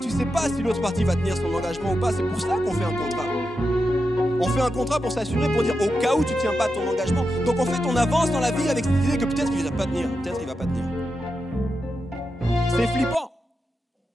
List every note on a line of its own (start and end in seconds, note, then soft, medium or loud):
0.00 0.13 D#3 soft
0.00 0.14 F#3 soft
0.00 0.13 F#4 soft
0.00 0.14 C5 soft
0.11 0.81 F1 medium
0.11 0.81 F2 medium
0.11 1.87 F2 soft
0.11 0.68 C#4 medium
0.38 1.55 G#3 soft
0.38 0.49 C#4 soft
0.38 0.49 G#4 soft
0.68 0.79 C#4 soft
0.68 1.26 F4 soft
0.68 0.79 G#4 soft
0.68 0.98 A#4 medium
0.68 0.90 C#5 soft
0.68 0.90 F5 soft
0.68 0.91 G#5 soft
0.98 1.68 F1 medium
0.98 1.68 F2 medium
0.98 1.85 G#4 medium
0.98 2.43 C#5 soft
1.27 1.37 C#4 soft
1.27 1.87 F4 soft
1.27 1.37 G#4 soft
1.55 1.87 G#3 soft
1.55 1.67 C#4 soft
1.55 1.67 G#4 soft
1.55 1.78 C#5 soft
1.55 1.78 F5 medium
1.55 1.77 G#5 medium
1.84 2.55 F#1 medium
1.84 2.75 F#2 medium
1.84 2.55 F#2 medium
1.84 2.73 F#4 medium
2.14 2.75 A#3 soft
2.14 2.24 C#4 soft
2.14 2.25 A#4 soft
2.43 2.53 C#4 soft
2.43 2.53 A#4 soft
2.43 2.75 A#4 soft
2.43 2.65 C#5 soft
2.43 2.75 C#5 soft
2.43 2.65 A#5 soft
2.43 2.65 A#5 medium
2.72 3.42 G#1 medium
2.72 3.62 G#2 medium
2.72 3.43 G#2 medium
2.72 3.58 F4 medium
3.01 3.12 B3 soft
3.01 3.62 B3 soft
3.01 3.12 G#4 soft
3.30 3.40 B3 soft
3.30 3.40 G#4 soft
3.30 3.62 G#4 soft
3.30 3.52 B4 medium
3.30 3.62 B4 soft
3.30 3.52 G#5 medium
3.30 3.52 B5 medium
3.59 4.29 A#1 medium
3.59 5.35 A#2 medium
3.59 4.29 A#2 medium
3.59 4.45 F#4 medium
3.87 3.98 C#4 medium
3.87 5.02 C#4 soft
3.87 3.99 F#4 medium
4.16 4.27 C#4 soft
4.16 4.73 F#4 soft
4.16 4.28 F#4 soft
4.16 4.38 C#5 medium
4.16 4.38 F#5 medium
4.16 4.39 A#5 medium
4.46 5.16 A#1 medium
4.46 5.15 A#2 medium
4.46 5.35 A#4 soft
4.46 4.54 C#5 medium
4.74 4.85 C#4 soft
4.74 5.89 F#4 soft
4.74 4.85 F#4 soft
5.02 5.13 C#4 soft
5.02 5.35 C#4 soft
5.02 5.13 F#4 soft
5.02 5.25 C#5 medium
5.02 5.25 F#5 medium
5.02 5.25 A#5 medium
5.32 6.03 D#2 medium
5.32 7.10 D#3 medium
5.32 5.87 G#4 medium
5.60 5.71 C4 medium
5.60 6.77 C4 soft
5.60 5.71 F#4 medium
5.90 6.01 C4 soft
5.90 6.01 F#4 soft
5.90 6.48 F#4 soft
5.90 6.20 A#4 medium
5.90 6.13 C5 medium
5.90 6.12 F#5 medium
5.90 6.13 F#5 medium
6.19 6.90 D#2 medium
6.19 6.77 C5 medium
6.19 7.65 C5 soft
6.47 6.58 C4 soft
6.47 6.58 F#4 soft
6.47 7.10 F#4 soft
6.76 6.87 C4 soft
6.76 7.98 C4 soft
6.76 6.87 F#4 soft
6.76 7.07 A#4 medium
6.76 7.01 C5 medium
6.76 7.00 F#5 medium
7.07 7.79 F1 medium
7.07 7.78 F2 medium
7.07 8.85 F3 medium
7.07 7.66 A4 medium
7.36 7.47 C4 soft
7.36 7.47 F4 medium
7.36 7.65 F4 soft
7.64 7.75 C4 soft
7.64 7.76 F4 soft
7.64 8.52 F4 soft
7.64 7.96 F4 medium
7.64 7.98 C5 soft
7.64 7.88 C5 medium
7.64 7.88 F5 medium
7.64 7.88 A5 medium
7.95 8.66 A#1 medium
7.95 8.85 A#2 medium
7.95 8.66 A#2 medium
7.95 8.81 D#4 medium
8.23 8.34 C#4 soft
8.23 9.11 C#4 soft
8.23 8.34 F4 soft
8.53 8.64 C#4 soft
8.53 8.64 F4 soft
8.53 8.85 F4 soft
8.53 9.71 A#4 soft
8.53 8.76 C#5 medium
8.53 8.76 F5 medium
8.53 8.75 A#5 medium
8.82 9.55 F#1 medium
8.82 10.64 F#2 medium
8.82 9.55 F#2 medium
8.82 9.70 C#4 medium
9.12 9.23 A#3 soft
9.12 10.31 C#4 soft
9.12 9.23 A#4 medium
9.42 9.53 A#3 soft
9.42 10.01 F#4 soft
9.42 9.53 A#4 soft
9.42 9.65 C#5 soft
9.42 9.65 A#5 soft
9.42 9.65 A#5 medium
9.72 10.44 C#2 medium
9.72 10.31 C4 medium
9.72 10.64 A#4 soft
10.02 10.12 A#3 soft
10.02 10.64 F#4 soft
10.02 10.13 A#4 soft
10.32 10.40 A#3 medium
10.32 10.43 A#3 soft
10.32 10.64 C#4 soft
10.32 10.43 A#4 soft
10.32 10.55 C#5 soft
10.32 10.54 A#5 soft
10.32 10.55 A#5 soft
10.62 11.35 F1 medium
10.62 12.45 F2 soft
10.62 11.35 F2 medium
10.62 11.51 C4 medium
10.91 11.02 C4 soft
10.91 12.11 F4 soft
10.91 11.02 A4 soft
11.22 11.33 C4 soft
11.22 11.33 A4 soft
11.22 11.81 A4 soft
11.22 11.46 F5 soft
11.22 11.45 A5 soft
11.52 12.25 C2 medium
11.52 11.66 A3 soft
11.52 12.45 C5 soft
11.82 11.97 C4 medium
11.82 12.45 A4 soft
12.12 12.26 C#4 soft
12.12 12.56 F4 soft
12.12 12.35 F5 soft
12.12 12.35 A5 soft
12.42 13.14 A#1 medium
12.42 13.14 A#2 medium
12.42 13.15 A#2 medium
12.42 13.15 F4 medium
12.42 13.15 F5 medium
12.58 13.15 F4 soft
12.72 12.83 F3 medium
12.72 12.83 F4 medium
12.72 13.01 C#5 medium
12.72 12.83 C#5 medium
12.72 12.78 F6 medium
12.87 13.15 F5 medium
13.02 13.12 F3 medium
13.02 13.15 C#4 medium
13.02 13.15 F4 medium
13.02 13.12 F4 medium
13.02 13.15 C#5 medium
13.02 13.13 C#5 soft
13.02 13.08 F6 medium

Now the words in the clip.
tu ne sais pas si l'autre partie va tenir son engagement ou pas. C'est pour ça qu'on fait un contrat. On fait un contrat pour s'assurer, pour dire au cas où tu ne tiens pas ton engagement. Donc en fait, on avance dans la vie avec cette idée que peut-être il ne va pas tenir, peut-être il va pas tenir. C'est flippant.